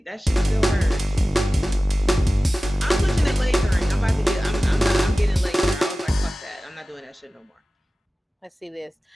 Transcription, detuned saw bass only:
0, 0, Header, 1, 2, 480
1, 0, Start_track
1, 0, Tempo, 363636
1, 352, Time_signature, 4, 2, 24, 8
1, 10634, End_track
2, 0, Start_track
2, 0, Title_t, "Detuned saw bass"
2, 0, Program_c, 0, 39
2, 351, Note_on_c, 0, 31, 103
2, 1053, Note_off_c, 0, 31, 0
2, 1073, Note_on_c, 0, 31, 101
2, 1289, Note_off_c, 0, 31, 0
2, 1314, Note_on_c, 0, 31, 80
2, 2254, Note_off_c, 0, 31, 0
2, 2273, Note_on_c, 0, 31, 103
2, 2974, Note_off_c, 0, 31, 0
2, 2993, Note_on_c, 0, 31, 95
2, 3209, Note_off_c, 0, 31, 0
2, 3471, Note_on_c, 0, 31, 92
2, 4173, Note_off_c, 0, 31, 0
2, 4191, Note_on_c, 0, 31, 104
2, 4893, Note_off_c, 0, 31, 0
2, 4911, Note_on_c, 0, 31, 100
2, 5128, Note_off_c, 0, 31, 0
2, 5150, Note_on_c, 0, 31, 82
2, 6092, Note_off_c, 0, 31, 0
2, 6112, Note_on_c, 0, 31, 105
2, 6813, Note_off_c, 0, 31, 0
2, 6832, Note_on_c, 0, 31, 103
2, 7048, Note_off_c, 0, 31, 0
2, 7428, Note_on_c, 0, 31, 88
2, 7538, Note_off_c, 0, 31, 0
2, 8030, Note_on_c, 0, 31, 98
2, 8254, Note_off_c, 0, 31, 0
2, 10634, End_track
0, 0, End_of_file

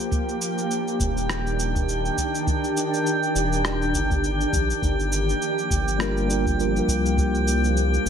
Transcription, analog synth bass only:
0, 0, Header, 1, 2, 480
1, 0, Start_track
1, 0, Tempo, 588235
1, 95, Time_signature, 4, 2, 24, 8
1, 6602, End_track
2, 0, Start_track
2, 0, Title_t, "Analog synth bass"
2, 0, Program_c, 0, 38
2, 815, Note_on_c, 0, 27, 84
2, 1714, Note_off_c, 0, 27, 0
2, 2736, Note_on_c, 0, 27, 82
2, 3215, Note_on_c, 0, 31, 97
2, 3227, Note_off_c, 0, 27, 0
2, 3634, Note_off_c, 0, 31, 0
2, 3695, Note_on_c, 0, 34, 82
2, 3859, Note_off_c, 0, 34, 0
2, 3935, Note_on_c, 0, 31, 103
2, 4355, Note_off_c, 0, 31, 0
2, 4655, Note_on_c, 0, 31, 85
2, 5554, Note_off_c, 0, 31, 0
2, 5614, Note_on_c, 0, 36, 93
2, 6514, Note_off_c, 0, 36, 0
2, 6574, Note_on_c, 0, 31, 87
2, 6602, Note_off_c, 0, 31, 0
2, 6602, End_track
0, 0, End_of_file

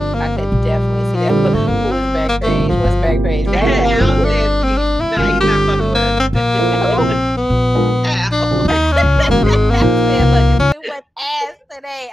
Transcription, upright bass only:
0, 0, Header, 1, 3, 480
1, 0, Start_track
1, 0, Tempo, 387097
1, 649, Time_signature, 3, 2, 24, 8
1, 13295, End_track
2, 0, Start_track
2, 0, Title_t, "Upright bass"
2, 0, Program_c, 0, 32
2, 0, Note_on_c, 0, 31, 68
2, 593, Note_off_c, 0, 31, 0
2, 644, Note_on_c, 0, 34, 67
2, 1861, Note_off_c, 0, 34, 0
2, 1910, Note_on_c, 0, 32, 54
2, 2075, Note_off_c, 0, 32, 0
2, 2088, Note_on_c, 0, 31, 68
2, 3159, Note_off_c, 0, 31, 0
2, 3207, Note_on_c, 0, 33, 45
2, 3357, Note_off_c, 0, 33, 0
2, 3369, Note_on_c, 0, 32, 54
2, 3518, Note_off_c, 0, 32, 0
2, 3531, Note_on_c, 0, 31, 65
2, 4920, Note_off_c, 0, 31, 0
2, 4963, Note_on_c, 0, 31, 66
2, 6181, Note_off_c, 0, 31, 0
2, 6408, Note_on_c, 0, 31, 68
2, 7799, Note_off_c, 0, 31, 0
2, 7848, Note_on_c, 0, 34, 67
2, 9240, Note_off_c, 0, 34, 0
2, 9298, Note_on_c, 0, 34, 69
2, 10685, Note_off_c, 0, 34, 0
2, 10727, Note_on_c, 0, 39, 76
2, 11192, Note_off_c, 0, 39, 0
2, 11199, Note_on_c, 0, 37, 75
2, 11351, Note_off_c, 0, 37, 0
2, 11351, Note_on_c, 0, 34, 49
2, 11503, Note_off_c, 0, 34, 0
2, 11510, Note_on_c, 0, 30, 57
2, 11663, Note_off_c, 0, 30, 0
2, 11670, Note_on_c, 0, 32, 71
2, 12146, Note_off_c, 0, 32, 0
2, 12169, Note_on_c, 0, 34, 71
2, 12635, Note_off_c, 0, 34, 0
2, 12642, Note_on_c, 0, 36, 74
2, 13111, Note_off_c, 0, 36, 0
2, 13130, Note_on_c, 0, 37, 76
2, 13295, Note_off_c, 0, 37, 0
2, 13295, End_track
3, 0, Start_track
3, 0, Title_t, "Muted upright bass strokes"
3, 6230, Note_on_c, 9, 29, 33
3, 6354, Note_off_c, 9, 29, 0
3, 13295, End_track
0, 0, End_of_file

